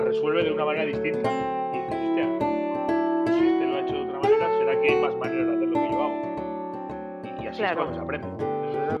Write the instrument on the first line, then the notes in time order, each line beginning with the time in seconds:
steel-string acoustic guitar
Already playing: D2 D3 F#3 A3
0.40 D2 F#3
0.77 A3
0.93 D2 F#3
1.14 B3
1.24 C4
1.40 D2
1.73 F#4
1.88 D2 E4
2.23 F#3
2.40 D2 D4
2.75 C4
2.88 D2 E4
3.26 F4
3.39 D2
3.46 F#4
3.73 C4
3.89 D2
4.23 A4
4.41 D2 F#3
4.73 C4
4.88 D2 F#4
5.24 E4
5.39 D2
5.75 D4
5.89 D2 D4
6.23 F#3
6.37 D2 F#3
6.73 C4
6.89 D2 F#3
7.23 C4
7.39 D2
7.73 C4
7.87 E2
8.23 F#2
8.39 G2 D3 B3 G4
8.74 G4
8.90 G2 B3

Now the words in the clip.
resuelve de una manera distinta. Y dices, hostia, pues si este lo ha hecho de otra manera, será que hay más maneras de hacer lo que yo hago. Y, así es como se aprende. Eso es